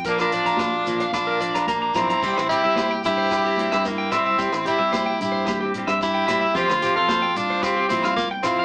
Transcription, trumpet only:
X:1
M:4/4
L:1/16
Q:1/4=111
K:Cmix
V:1 name="Trumpet"
D F6- F F4 D2 E2- | E2 G4 G6 E2 E2- | E2 G4 G4 z2 G4 | c3 A3 F2 F2 E2 F2 E2 |]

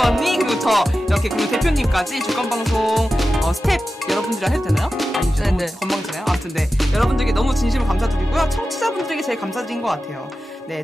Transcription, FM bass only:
X:1
M:4/4
L:1/16
Q:"Swing 16ths" 1/4=133
K:Ebdor
V:1 name="FM bass" clef=bass
E,,, z8 E,, z4 F,,, z | F,,, z8 z2 F,,,3 C,, z | A,,, z8 A,, z4 G,,, z | G,,, z8 z2 G,,,3 E,,,2- |
E,,,12 z4 | z16 |]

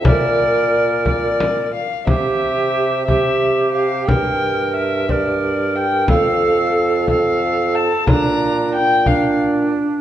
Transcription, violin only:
X:1
M:6/8
L:1/8
Q:3/8=60
K:Cmix
V:1 name="Violin"
d3 d2 f | e3 e2 f | g2 e d2 g | f3 f2 a |
b2 g f z2 |]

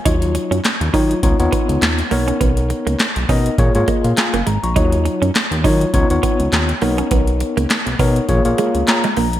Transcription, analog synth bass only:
X:1
M:4/4
L:1/16
Q:"Swing 16ths" 1/4=102
K:Ebm
V:1 name="Analog synth bass" clef=bass
E,,3 G,, z E,, E,2 D,, E,, z D,, E,,2 =B,,,2 | =B,,,3 ^C,, z B,,, =B,,2 _B,, A,, z B,, z G,,, A,,, _B,,, | E,,3 G,, z E,, E,2 D,, E,, z D,, E,,2 =B,,,2 | =B,,,3 ^C,, z B,,, =B,,2 _B,,, B,,, z D,, z2 B,,,2 |]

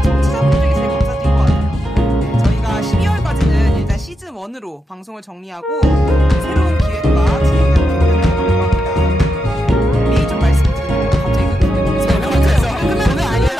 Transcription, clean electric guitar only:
X:1
M:4/4
L:1/16
Q:1/4=124
K:Db
V:1 name="Clean electric guitar"
[A,CFA]2 z [A,CFB] z2 [A,CFA] [A,CFB] z2 [A,CFA] [A,CFA] [A,CFA] z2 [A,CFB] | [A,DFB]2 z [A,DFB] z2 [A,DFB] [A,DFB] [A,DFB] z2 [A,DFB] z [A,DFB] [A,DFB] z | z16 | [F,CEA] z [F,CEB] [F,CEA] z [F,CEA] [F,CEA] z3 [F,CEA]2 z [F,CEA] [F,CEA] z |
[G,DFB] z [G,DFB] [G,DFB] z [G,DFB] [G,DFB] z3 [G,DFB] z4 z | [A,DFB] z [A,DFc] [A,DFB] z [A,DFB] [A,DFB] z3 [A,DFB] z2 [A,DFB] [A,DFB] z | [G,DEA] z [G,DEA] [G,DEA] z [G,DEA] [G,DEA] z3 [G,DEA] z4 z |]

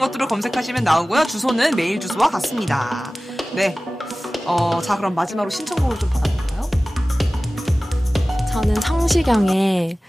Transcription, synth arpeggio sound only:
X:1
M:4/4
L:1/16
Q:"Swing 16ths" 1/4=126
K:Bm
V:1 name="Synth arpeggio sound"
z2 B, z B, z2 B, z B, z2 B, z B, z | z B, z B, z2 B, z B, z2 B, z B, z2 | B, z B, z2 B, z B, z2 B, z A, B, F B, | B, z2 B, z B, z2 B, z B, z2 B, z B, |
z2 B, z B, z2 B, z B, z2 B, z B, z |]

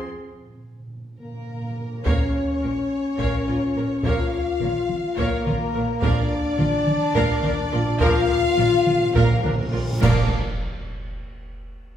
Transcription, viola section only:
X:1
M:7/8
L:1/8
Q:1/4=105
K:Cphr
V:1 name="Viola section"
z6 z | [Bd] z B z [Bd] [FB] B | [Bd] z B z [Bd] [FB] B | B z [FB] z B [=DB] [FB] |
B z [FB] z B [=DB] [FB] | B z6 |]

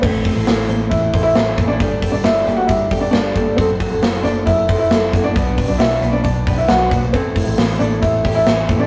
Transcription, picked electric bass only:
X:1
M:4/4
L:1/16
Q:1/4=135
K:Ador
V:1 name="Picked electric bass" clef=bass
A,,,2 z A,,, A,,,2 A,,,2 A,,,2 A,,,2 A,,,2 A,,,2 | G,,,2 z G,,, G,,,2 G,,,2 G,,,2 G,,,2 G,,,2 G,,,2 | F,,,2 z F,,, F,,,2 F,,,2 F,,,2 F,,,2 F,,,2 F,,,2 | B,,,2 z B,,, B,,,2 B,,,2 B,,,2 B,,,2 B,,,2 B,,,2 |
A,,,2 z A,,, A,,,2 A,,,2 A,,,2 A,,,2 A,,,2 A,,,2 |]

